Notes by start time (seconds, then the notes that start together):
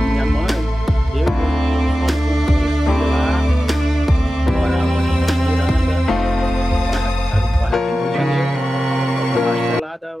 Already playing: A2 C3 A3 C4 E4 A4 E5 C6
0.07 A1
0.28 floor tom
0.49 snare
0.88 C2, kick
1.08 floor tom
1.26 D2 D3 A3 C4 D4 E4 F4 D5 D6, kick, floor tom
1.88 floor tom
2.09 D4, snare
2.48 D2, kick, floor tom
2.86 A3 C4 D4 E4 G4, floor tom
3.28 D2
3.48 B3, floor tom
3.69 D4, snare
4.08 D2 C4, kick
4.28 floor tom
4.46 E2 E3 G3 C4 E4 G4 C5 G5 E6, kick, floor tom
5.08 floor tom
5.28 snare
5.68 kick, floor tom
6.08 F1 A3 C4 D#4 F4 F5 A5 D#6
6.50 F1
6.71 floor tom
6.93 snare
7.33 A1, mid tom
7.54 floor tom
7.72 A#2 F3 A#3 F4 A#4 C#5 F5 C#6
8.14 C#3
8.54 C3
9.33 A#2 F3 A#3 C#4 F4 A#4
9.76 F3 A#3 C#4